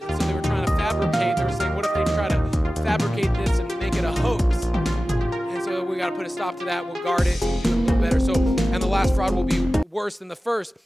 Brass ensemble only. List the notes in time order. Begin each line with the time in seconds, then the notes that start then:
Already playing: A#2 D#3 G3 D#4 G4
3.23 A#2 C#3 F3 C#4 F4